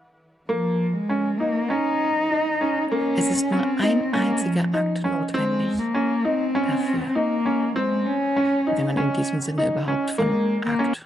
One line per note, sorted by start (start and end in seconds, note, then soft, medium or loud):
0.49 0.95 F3 medium
0.49 0.84 A#3 medium
0.94 1.40 G#3 medium
1.09 1.27 C#4 medium
1.39 1.70 A#3 medium
1.39 1.58 D#4 medium
1.69 2.05 C#4 medium
1.69 2.90 D#4 loud
2.31 2.48 D#4 medium
2.61 2.79 C#4 medium
2.90 3.27 A#3 medium
2.90 3.53 C#4 medium
3.52 4.14 C4 medium
3.52 3.70 C#4 medium
3.83 4.00 D#4 medium
4.12 4.44 A#3 medium
4.12 4.48 C#4 medium
4.42 5.03 F3 medium
4.74 4.91 D#4 medium
5.04 5.22 C#4 medium
5.33 5.80 G#3 medium
5.33 5.69 C4 medium
5.79 6.26 A#3 medium
5.94 6.12 C#4 medium
6.24 7.17 C4 medium
6.24 6.42 D#4 medium
6.55 6.90 C#4 medium
7.15 7.75 A#3 medium
7.15 7.33 D#4 medium
7.46 7.63 C#4 medium
7.76 8.08 G#3 medium
7.76 8.11 C4 medium
8.06 8.97 C#4 loud
8.36 8.54 C#4 medium
8.67 8.85 D#4 medium
8.97 9.32 C#4 medium
9.58 9.75 D#4 medium
9.88 10.06 C#4 medium
10.18 10.62 G#3 medium
10.18 10.54 A#3 medium
10.64 10.94 A#3 medium
10.79 10.94 C#4 medium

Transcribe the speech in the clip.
Es ist nur ein einziger Akt notwendig dafür, wenn man in diesem Sinne überhaupt von Akt